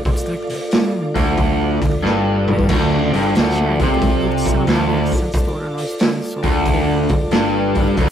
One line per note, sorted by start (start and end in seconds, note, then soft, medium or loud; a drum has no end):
0.05 2.67 A3 medium
0.05 2.67 F4 medium
0.05 2.67 D5 medium
0.05 kick medium
0.05 open hi-hat medium
0.50 open hi-hat medium
0.71 snare loud
0.71 open hi-hat medium
1.15 1.77 D1 medium
1.15 1.80 D2 loud
1.15 kick medium
1.15 open hi-hat medium
1.38 kick loud
1.38 open hi-hat medium
1.81 2.02 D1 medium
1.81 1.99 D2 medium
1.81 kick medium
1.81 open hi-hat medium
2.03 2.65 G1 medium
2.03 2.69 G2 loud
2.03 snare medium
2.48 mid tom medium
2.59 kick medium
2.69 3.10 D1 medium
2.69 3.12 D2 medium
2.69 5.32 F4 medium
2.69 5.32 A4 medium
2.69 5.32 D5 medium
2.69 kick loud
2.69 open hi-hat medium
2.69 crash medium
3.13 3.34 G1 medium
3.13 3.35 G2 medium
3.13 open hi-hat soft
3.35 3.77 D1 medium
3.35 3.79 D2 medium
3.35 snare loud
3.35 open hi-hat medium
3.80 4.64 C2 medium
3.80 4.68 C3 medium
3.80 kick medium
3.80 open hi-hat medium
4.02 kick loud
4.02 open hi-hat medium
4.45 kick medium
4.45 open hi-hat medium
4.67 5.09 D1 medium
4.67 5.11 D2 loud
4.67 snare medium
4.67 open hi-hat medium
5.12 kick medium
5.12 open hi-hat medium
5.34 7.96 F4 medium
5.34 7.96 A4 medium
5.34 7.96 D5 medium
5.34 kick loud
5.34 open hi-hat medium
5.78 open hi-hat medium
5.99 snare loud
5.99 open hi-hat medium
6.43 7.06 D1 medium
6.43 7.09 D2 medium
6.43 kick medium
6.43 open hi-hat medium
6.66 kick medium
6.66 open hi-hat medium
7.09 7.30 D1 medium
7.09 7.28 D2 medium
7.09 kick medium
7.09 open hi-hat medium
7.31 7.95 G1 medium
7.31 7.97 G2 loud
7.31 snare loud
7.31 open hi-hat medium
7.75 kick medium
7.75 open hi-hat soft
7.97 8.09 D1 loud
7.97 8.09 D2 loud
7.97 8.09 A4 medium
7.97 8.09 D5 medium
7.97 8.09 F5 medium
7.97 kick loud
7.97 open hi-hat medium